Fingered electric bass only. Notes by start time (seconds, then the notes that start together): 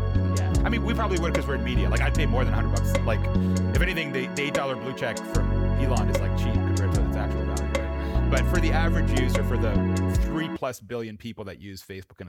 Already playing: F#1
0.15 F#2
0.55 C#2
1.75 B1
2.15 F#1
3.35 F#2
5.35 F#1
6.55 F#2
6.95 C#2
8.15 B1
8.55 F#1
9.75 F#2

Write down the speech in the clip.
mm-hmm. yeah. I mean, we probably would because we're in media. Like, I'd pay more than 100 bucks. Like, right. if anything, the, the $8 blue check from Elon is like cheap compared to its actual value, right? Right. But for the average user, for the three plus billion people that use Facebook and